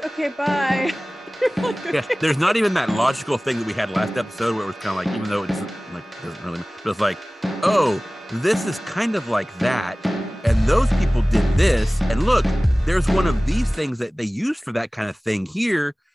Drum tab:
CC |----------------|----------------|----------------|x---------------|
RD |xxx-x-x-x-x-x-x-|x-x-x---x-x-xxxx|xxx-x-x-x-x-x-x-|x-x-x---x-x-xxxx|
HH |----------------|------o---------|----------------|------o---------|
SD |--oo---o-----o--|--o----o-o------|--oo---o----o-o-|--o-o--o-o--o---|
BD |----------------|----------------|----------------|o----o----o-----|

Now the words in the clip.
Okay, bye. Like, yeah there's not even that logical thing that we had last episode where it was kind of like even though it doesn't like doesn't really but it's like oh this is kind of like that and those people did this and look there's one of these things that they use for that kind of thing here